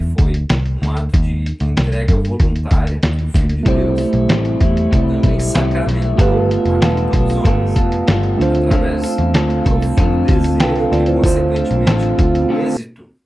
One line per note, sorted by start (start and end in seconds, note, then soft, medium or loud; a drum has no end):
0.00 0.12 E2 medium
0.18 0.44 D2 medium
0.18 kick medium
0.18 closed hi-hat medium
0.34 closed hi-hat medium
0.49 0.76 C2 medium
0.49 snare loud
0.49 closed hi-hat medium
0.66 closed hi-hat soft
0.82 1.07 D2 medium
0.82 snare soft
0.82 closed hi-hat medium
0.97 closed hi-hat soft
1.14 1.51 D#2 loud
1.14 kick loud
1.14 closed hi-hat medium
1.46 closed hi-hat medium
1.60 1.74 D2 medium
1.60 closed hi-hat soft
1.77 2.10 C2 medium
1.77 snare medium
1.77 closed hi-hat medium
1.92 closed hi-hat soft
2.08 2.34 G2 medium
2.08 kick medium
2.08 closed hi-hat medium
2.25 closed hi-hat soft
2.40 2.65 D#2 medium
2.40 kick medium
2.40 closed hi-hat medium
2.56 closed hi-hat soft
2.71 2.96 D2 medium
2.71 kick medium
2.71 closed hi-hat medium
2.87 closed hi-hat medium
3.03 3.28 D#2 medium
3.03 snare loud
3.03 closed hi-hat medium
3.19 closed hi-hat soft
3.34 3.60 D2 medium
3.34 kick medium
3.34 snare soft
3.34 closed hi-hat medium
3.50 closed hi-hat soft
3.63 4.04 C2 medium
3.63 3.97 C3 medium
3.63 3.98 G3 medium
3.63 6.13 A3 medium
3.63 3.98 A3 medium
3.63 6.14 E4 medium
3.63 6.15 G4 medium
3.63 kick loud
3.63 closed hi-hat medium
3.68 3.96 E4 medium
3.68 6.16 C5 medium
3.97 4.29 G3 soft
3.97 4.29 A3 soft
3.97 4.29 E4 soft
3.97 closed hi-hat medium
4.13 4.26 B1 medium
4.13 closed hi-hat soft
4.29 4.54 A1 medium
4.29 4.61 C3 medium
4.29 4.61 G3 medium
4.29 4.61 A3 medium
4.29 4.59 E4 medium
4.29 snare loud
4.29 closed hi-hat medium
4.45 closed hi-hat soft
4.61 4.86 E2 medium
4.61 4.91 G3 soft
4.61 4.92 A3 soft
4.61 4.92 E4 soft
4.61 kick medium
4.61 closed hi-hat medium
4.77 closed hi-hat soft
4.91 5.18 C2 medium
4.91 5.23 C3 medium
4.91 5.24 G3 medium
4.91 5.23 A3 medium
4.91 5.22 E4 medium
4.91 kick medium
4.91 closed hi-hat medium
5.23 5.49 B1 medium
5.23 5.55 G3 soft
5.23 5.55 A3 medium
5.23 5.55 E4 medium
5.23 kick medium
5.23 closed hi-hat medium
5.39 closed hi-hat soft
5.55 5.81 C2 medium
5.55 5.87 C3 medium
5.55 5.87 G3 medium
5.55 5.86 A3 loud
5.55 5.85 E4 medium
5.55 snare loud
5.55 closed hi-hat medium
5.71 closed hi-hat soft
5.86 6.12 B1 medium
5.86 6.16 G3 soft
5.86 6.18 A3 medium
5.86 6.18 E4 medium
5.86 snare soft
5.86 closed hi-hat medium
6.02 closed hi-hat soft
6.16 6.57 G1 loud
6.16 6.50 G3 medium
6.16 8.34 A3 medium
6.16 6.50 B3 medium
6.16 8.35 F4 medium
6.16 6.49 F4 medium
6.16 8.36 G4 medium
6.16 6.48 A4 medium
6.16 kick loud
6.16 closed hi-hat medium
6.21 8.37 B4 medium
6.49 6.81 B3 soft
6.49 6.81 F4 soft
6.49 6.81 A4 soft
6.49 closed hi-hat medium
6.65 6.78 F1 medium
6.65 closed hi-hat soft
6.81 7.07 E1 medium
6.81 7.13 G3 medium
6.81 7.14 B3 medium
6.81 7.12 F4 medium
6.81 7.11 A4 medium
6.81 snare medium
6.81 closed hi-hat medium
6.97 closed hi-hat soft
7.12 7.39 B1 medium
7.12 7.44 B3 soft
7.12 7.45 F4 soft
7.12 7.44 A4 soft
7.12 kick medium
7.12 closed hi-hat medium
7.30 closed hi-hat soft
7.44 7.76 G1 medium
7.44 7.76 G3 medium
7.44 7.77 B3 medium
7.44 7.76 F4 medium
7.44 7.74 A4 medium
7.44 kick medium
7.44 closed hi-hat medium
7.76 8.02 F1 medium
7.76 8.07 B3 soft
7.76 8.08 F4 medium
7.76 8.08 A4 soft
7.76 kick medium
7.76 closed hi-hat medium
7.92 closed hi-hat soft
8.07 8.34 G1 medium
8.07 8.39 G3 medium
8.07 8.40 B3 medium
8.07 8.39 F4 medium
8.07 8.37 A4 medium
8.07 snare loud
8.07 closed hi-hat medium
8.23 closed hi-hat soft
8.37 9.03 D2 medium
8.37 10.56 A3 medium
8.37 10.56 D4 medium
8.37 8.71 F4 soft
8.37 10.57 F4 medium
8.37 8.71 A4 medium
8.37 snare soft
8.41 8.70 C4 soft
8.41 10.58 C5 medium
8.41 closed hi-hat medium
8.55 closed hi-hat soft
8.71 9.03 D3 medium
8.71 9.03 C4 medium
8.71 9.02 F4 medium
8.71 9.01 A4 medium
8.71 kick loud
8.71 closed hi-hat medium
9.02 9.33 C4 soft
9.02 9.34 F4 soft
9.02 9.34 A4 soft
9.02 closed hi-hat medium
9.18 9.35 E2 medium
9.18 closed hi-hat soft
9.34 9.60 D2 medium
9.34 9.66 D3 medium
9.34 9.66 C4 medium
9.34 9.65 F4 medium
9.34 9.64 A4 medium
9.34 snare medium
9.34 closed hi-hat medium
9.50 closed hi-hat soft
9.65 9.91 C2 medium
9.65 9.97 C4 soft
9.65 9.98 F4 soft
9.65 9.97 A4 soft
9.65 kick medium
9.65 closed hi-hat medium
9.82 closed hi-hat soft
9.97 10.23 F2 medium
9.97 10.29 D3 medium
9.97 10.30 C4 medium
9.97 10.29 F4 medium
9.97 10.28 A4 medium
9.97 kick medium
9.97 closed hi-hat medium
10.28 10.61 D2 medium
10.28 10.60 C4 soft
10.28 10.61 F4 soft
10.28 10.61 A4 soft
10.28 kick medium
10.28 closed hi-hat medium
10.44 closed hi-hat medium
10.60 10.86 C2 medium
10.60 10.92 D3 medium
10.60 10.93 C4 medium
10.60 10.92 F4 medium
10.60 10.90 A4 medium
10.60 10.76 B4 soft
10.60 10.76 G5 medium
10.60 snare loud
10.60 closed hi-hat medium
10.76 10.92 A4 medium
10.76 10.92 F5 medium
10.76 closed hi-hat soft
10.92 11.18 D2 medium
10.92 11.23 C4 soft
10.92 11.08 F4 medium
10.92 11.24 F4 medium
10.92 11.24 A4 medium
10.92 11.07 D5 medium
10.92 snare soft
10.92 closed hi-hat medium
11.06 11.38 E4 soft
11.06 11.25 C5 medium
11.06 closed hi-hat soft
11.22 11.62 D2 loud
11.22 11.55 D3 medium
11.22 12.77 A3 medium
11.22 11.56 C4 medium
11.22 12.77 D4 medium
11.22 11.55 F4 medium
11.22 12.77 F4 medium
11.22 11.53 A4 medium
11.22 kick loud
11.22 closed hi-hat medium
11.26 12.77 C5 medium
11.55 11.86 C4 soft
11.55 11.87 F4 soft
11.55 11.87 A4 medium
11.55 closed hi-hat medium
11.71 11.84 B1 medium
11.71 closed hi-hat soft
11.86 12.12 A1 medium
11.86 12.18 D3 medium
11.86 12.19 C4 medium
11.86 12.18 F4 medium
11.86 12.16 A4 medium
11.86 snare medium
11.86 closed hi-hat medium
12.03 closed hi-hat soft
12.18 12.44 D2 medium
12.18 12.49 C4 soft
12.18 12.50 F4 soft
12.18 12.50 A4 soft
12.18 kick medium
12.18 closed hi-hat medium
12.35 closed hi-hat soft
12.49 12.77 D3 medium
12.49 12.77 C4 medium
12.49 12.77 F4 medium
12.49 12.77 A4 medium